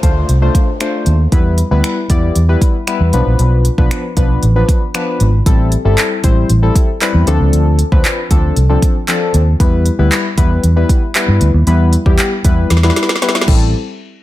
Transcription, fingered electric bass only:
0.03 D2
0.29 C2
1.06 D#2
1.32 E2
1.71 D2
2.10 E2
2.36 E2
3.00 E2
3.13 B1
3.26 A#1
3.39 B1
3.78 B1
4.17 B1
4.43 A1
5.20 G#1
5.46 A1
5.85 G1
6.24 A1
6.50 A1
7.14 E2
7.27 D2
7.40 C#2
7.53 D2
7.92 D2
8.31 D2
8.57 C2
9.34 D#2
9.60 E2
9.99 D2
10.38 E2
10.64 E2
11.28 G2
11.41 D2
11.54 D#2
11.67 E2
12.06 E2
12.45 E2
12.70 E2
13.48 A1

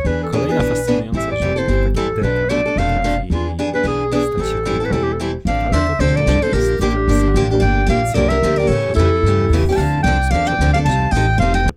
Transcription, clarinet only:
0.07 B4
0.23 A4
0.35 G#4
0.51 B4
1.17 E5
1.32 D5
1.58 C5
1.96 A4
2.24 B4
2.50 D5
2.78 F5
3.33 F4
3.75 B4
3.87 G#4
4.15 G#4
4.42 A4
4.85 B4
4.92 A4
5.03 G4
5.12 A4
5.47 F5
5.72 E5
6.00 C5
6.16 D5
6.43 C5
6.53 A#4
6.81 G4
7.61 G5
7.89 F5
8.14 D5
8.29 E5
8.58 D5
8.68 C#5
8.96 A4
9.72 G5
9.76 A5
10.03 G5
10.31 F5
10.47 G5
10.73 F5
10.85 A5
11.12 G5
11.39 F5
11.55 G5

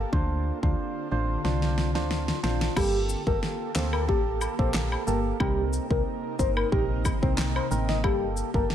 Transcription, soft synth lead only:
2.77 G4
3.27 A#4
3.76 C5
3.93 A#4
4.08 G4
4.59 C5
5.07 A#4
5.40 G4
5.91 A#4
6.39 C5
6.57 A#4
6.72 G4
7.22 C5
7.56 C5
7.89 D#5
8.04 G4
8.55 A#4

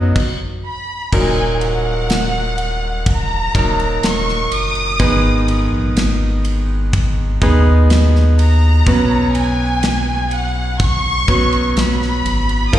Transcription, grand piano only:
Already playing: F#3 B3 D#4 F#4
1.13 A#2 F#3 A#3 D#4 F#4 A#4
3.54 F#3 A#3 D#4 F#4 A#4
5.00 G#2 D#3 G#3 B3 D#4 G#4 B4
7.42 G#3 B3 D#4 G#4 B4
8.87 B2 F#3 B3 C#4 F#4 B4
11.28 F#3 B3 C#4 F#4 B4
12.73 A#2 F3 A#3 D#4 F4 A#4

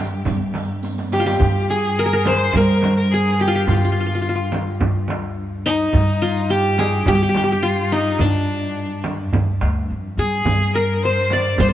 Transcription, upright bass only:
Already playing: G3
0.28 G2
1.41 G2
2.54 G3
3.68 G2
4.81 D2
5.94 G2
7.07 G3
8.20 G2
9.32 D2
9.61 D2
9.90 F2
10.17 G2
10.46 G2
11.60 G3

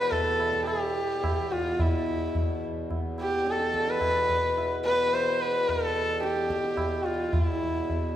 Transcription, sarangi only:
Already playing: B4
0.11 A4
0.65 G4
1.53 F4
1.82 E4
3.21 G4
3.50 A4
3.90 B4
4.85 B4
5.14 C5
5.41 B4
5.70 A4
6.23 G4
7.05 F4
7.33 F4
7.44 E4

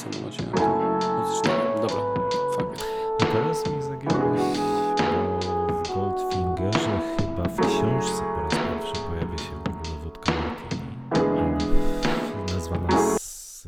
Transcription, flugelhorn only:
0.59 A4
1.47 C#5
1.90 B4
2.79 A4
4.38 F#4
4.56 G#4
5.44 G#4
5.88 F#4
6.57 E4

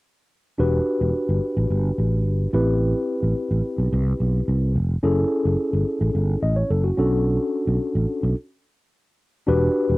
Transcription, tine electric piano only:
0.58 D4 F#4 G4 B4
2.53 C4 E4 G4 B4
5.03 C#4 E4 G#4 A4
6.43 D#5
6.56 C#5
6.70 A4
6.84 F#4
6.97 C#4 D4 F#4 A4
9.47 D4 F#4 G4 B4

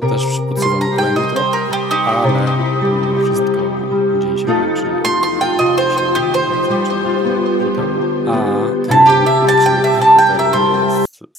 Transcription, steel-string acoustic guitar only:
0.02 C3 A#4
0.56 G3
0.92 G4
1.14 C3
1.70 G3
2.24 C3 E4
2.59 E4
2.81 G3
3.16 G4
3.36 C3
3.91 G3
4.47 F3 A3 D#4 F4 A4
4.85 D#4
5.04 A3
5.40 F4
5.59 C3
6.16 D#3
6.49 F3
6.70 G3 G4
7.05 F4
7.24 B3
7.60 G4
7.77 D3
8.33 B3
8.88 C3 E4
9.05 G4
9.23 E4
9.42 G3
9.78 G4
9.98 C3
10.34 A#4
10.54 G3

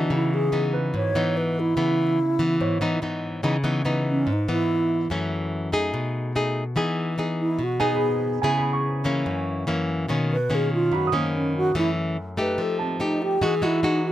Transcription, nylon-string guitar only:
Already playing: E3 B3 D#4
0.10 C#3
0.52 E3 B3 D#4
0.94 G#2
1.15 E3 B3 D#4
1.77 C#3 E3 B3
2.39 E3 B3
2.61 G#2
2.81 E3 B3 D#4
3.02 E3 B3 D#4
3.43 C#3 E3 B3 D#4
3.64 E3 B3 D#4
3.85 E3 B3 D#4
4.27 G#2
4.48 E3 B3
5.10 F#2 E3 A3 C#4
5.72 A3 D#4 G#4
5.94 B2
6.35 A3 D#4 G#4
6.76 E3 B3 D#4 G#4
7.18 B3 D#4 G#4
7.59 B2
7.80 B3 D#4 G#4
8.43 C#3 B3 E4 G#4
9.04 E3 A#3 C#4
9.26 F#2
9.67 E3 A#3 C#4
10.09 B2 D#3 A#3 C#4
10.50 D#3 A#3 C#4
10.92 F#2
11.12 D#3 A#3 C#4
11.75 F#2 E3 A3 C#4
12.37 A3 D#4 G4
12.58 F3
13.00 A3 D#4 G4
13.41 E3 G#3 D#4 F#4
13.62 G#3 D#4 F#4
13.83 G#3 D#4 F#4

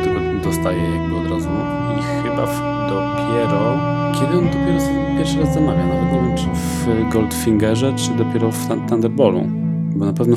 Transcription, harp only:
Already playing: A1 A3 C#4
0.11 E2
0.44 E3
0.78 E2
1.12 C#4
1.45 B1
1.78 B2
2.13 E4
2.46 B2
2.79 G#3
3.12 B2
3.46 E3
3.78 B2
4.09 E4
4.42 C#2
4.74 E3
5.07 A3 E4
5.41 D2
5.75 F3
6.10 A#3 D4
6.45 E2
6.80 E3
7.19 G#3 D4
7.57 A2
7.99 E3
8.41 A3
8.82 E3
9.22 C#4
9.61 E3
10.01 A3

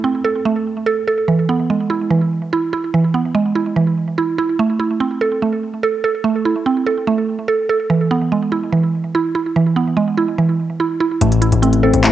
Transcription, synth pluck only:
Already playing: A3 E4 A4
0.04 C4
0.24 A4
0.45 A3
0.86 A4
1.07 A4
1.28 E3
1.49 B3
1.70 G#3
1.90 E4
2.10 E3
2.53 E4
2.73 E4
2.94 E3
3.14 B3
3.35 G#3
3.55 E4
3.76 E3
4.18 E4
4.38 E4
4.59 A3
4.79 E4
5.00 C4
5.21 A4
5.42 A3
5.83 A4
6.04 A4
6.24 A3
6.45 E4
6.66 C4
6.87 A4
7.07 A3
7.48 A4
7.70 A4
7.90 E3
8.11 B3
8.32 G#3
8.52 E4
8.72 E3
9.15 E4
9.35 E4
9.56 E3
9.76 B3
9.97 G#3
10.18 E4
10.38 E3
10.80 E4
11.00 E4
11.21 A3
11.42 E4
11.62 C4
11.83 A4
12.04 A3

